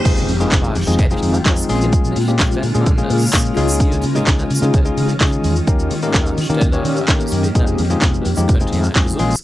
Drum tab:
CC |x---------------|----------------|----------------|----------------|
HH |x-o-x-o-x-o-x-o-|x-o-x-o-x-o-x-o-|x-o-x-o-x-o-x-o-|x-o-x-o-x-o-x-o-|
SH |xxxxxxxxxxxxxxxx|xxxxxxxxxxxxxxxx|xxxxxxxxxxxxxxxx|xxxxxxxxxxxxxxxx|
CP |----x-------x---|----x-------x---|----x-------x---|----x-------x---|
SD |----o-------o---|----o-------o---|----o-------o---|----o-------o---|
BD |o---o---o---o---|o---o---o---o---|o---o---o---o---|o---o---o---o---|

CC |----------------|
HH |x-o-x-o-x-o-x-o-|
SH |xxxxxxxxxxxxxxxx|
CP |----x-------x---|
SD |----o-------o---|
BD |o---o---o---o---|